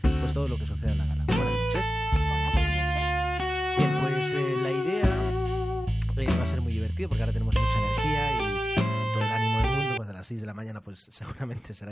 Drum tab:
RD |xxxxxxxxxxxx|xxxxxxxxxxxx|
SD |---o-----o--|---o-----o--|
BD |o----oo-----|o-----o----o|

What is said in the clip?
pues todo lo que suceda en la gala. Buenas noches. Hola, buenas noches. Bien, pues la idea eh, va a ser muy divertido porque ahora tenemos mucha energía y, todo el ánimo del mundo, pues a las 6 de la mañana pues seguramente será